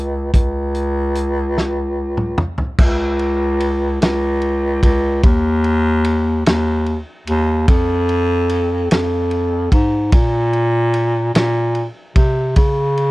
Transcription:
0.00 0.30 C#2 medium
0.34 2.48 C#2 medium
0.34 kick medium
0.34 closed hi-hat medium
0.75 closed hi-hat soft
1.15 closed hi-hat medium
1.58 snare soft
2.17 mid tom medium
2.38 mid tom medium
2.58 floor tom medium
2.78 3.97 C#2 loud
2.78 kick loud
2.78 crash loud
3.19 ride soft
3.60 ride medium
4.01 4.78 C#2 loud
4.01 snare loud
4.01 ride medium
4.42 ride soft
4.83 5.21 C#2 loud
4.83 kick medium
4.83 ride medium
5.23 6.42 D#2 loud
5.23 kick loud
5.23 ride medium
5.64 ride soft
6.04 ride medium
6.46 6.97 D#2 loud
6.46 snare loud
6.46 ride medium
6.86 ride soft
7.27 7.66 D#2 loud
7.27 ride medium
7.68 8.86 F2 loud
7.68 kick loud
7.68 ride medium
8.09 ride soft
8.49 ride medium
8.90 9.68 F2 medium
8.90 snare loud
8.90 ride medium
9.31 ride soft
9.72 10.10 G#2 medium
9.72 kick medium
9.72 ride medium
10.12 11.31 A#2 loud
10.12 kick loud
10.12 ride medium
10.53 ride soft
10.94 ride medium
11.34 11.85 A#2 loud
11.34 snare loud
11.34 ride medium
11.75 ride soft
12.16 12.54 C3 medium
12.16 kick loud
12.16 ride medium
12.56 13.11 C#3 loud
12.56 kick loud
12.56 ride medium
12.97 ride soft

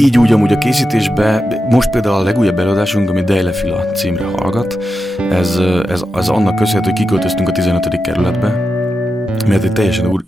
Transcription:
0.13 1.16 D3 soft
0.13 1.20 F#5 medium
1.18 2.16 A3 soft
1.18 2.17 D4 soft
1.18 2.20 E5 soft
2.20 3.17 A3 soft
2.20 3.17 D4 soft
2.20 3.23 D5 soft
3.21 4.18 G2 soft
3.21 4.22 C#5 medium
4.20 5.15 G3 soft
4.20 5.15 D4 soft
4.20 5.68 B4 soft
5.19 6.14 G3 soft
5.19 6.14 D4 soft
6.17 7.14 A2 medium
6.17 7.19 F#5 medium
7.17 8.16 G3 soft
7.17 8.16 C#4 soft
7.17 8.21 E5 soft
8.19 9.25 B2 soft
8.19 9.24 F#3 soft
8.19 9.24 D4 soft
8.19 9.30 D5 medium
9.28 10.12 A2 soft
9.28 10.12 C#5 soft

